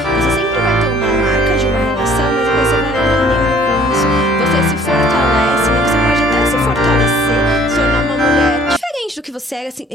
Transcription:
0.04 A#1 A#2 E4 G4 D5
0.52 A1 A2 F4
1.00 G1 G2 E4 C5
1.24 D4
1.72 C4
1.96 A#1 A#2 A#3 G4 A#4
2.45 A1 A2 C4
2.70 D4
2.93 G1 G2 C4 E4 C5
3.18 A#1 A#2
3.42 F4
3.66 C2 C3
3.89 D2 D3 G3 G4
4.38 E2 E3
4.85 D2 D3 A3 F4 D5
5.09 C2 C3
5.56 A#1 A#2
5.80 A1 A2 D4
6.27 A#1 A#2
6.50 C2 C3
6.74 A#1 A#2 D4 G4 A#4
6.98 D5
7.22 A1 A2
7.45 E5
7.70 A#1 A#2 F4 F5
8.18 D2 D3 E4 G5
8.66 C2 C3 F4 F5

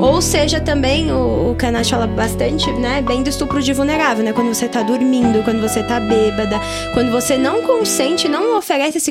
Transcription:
Already playing: G5
0.05 E1 E2 B2 E3 G3 B3 E4
0.90 E3 G3 B3 E4
1.34 E3 G3 B3 E4
1.77 F#1 F#2 C#3 F#3 A3 C#4 F#4 C#5
2.63 F#3 A3 C#4 F#4 B5
3.07 C#6
3.50 F#1 C#6
3.92 F#3 A3 C#4 F#4 A5
4.36 F#3 A3 C#4 F#4 B5
4.77 F#3 A3 C#4 F#4 A5
5.21 G1 G3 B3 E4 G4 E5 G5
5.67 F#5
6.08 G3 B3 E4 G4 G5
6.54 B5
6.94 G1
7.37 B3 E4 G4
7.80 G3 B3 E4 G4 E5
8.24 B3 E4 G4 D5

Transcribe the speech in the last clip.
Ou seja também, o, o Kanat fala bastante, né? Bem do estupro de vulnerável, né? Quando você tá dormindo, quando você tá bêbada, quando você não consente, não oferece esse